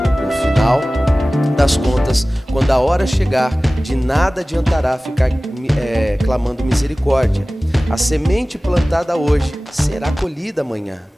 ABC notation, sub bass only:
X:1
M:4/4
L:1/16
Q:1/4=117
K:Ddor
V:1 name="Sub bass" clef=bass
C,, z2 C,, C,2 z C,, D,, D,, D,2 D,,2 G,,,2 | A,,,3 G,,, A,,,2 C,,2 G,,2 z ^D,, D,,2 _B,,,2 | C,, z2 B,,, D,,2 z2 D,,2 z2 D, z D,, G,,, | A,,,3 G,,, A,,,2 C,,2 G,,2 z ^D,, D,,2 _B,,,2 |
C,, z2 B,,, D,,2 z2 D,,2 z2 D, z D,, G,,, |]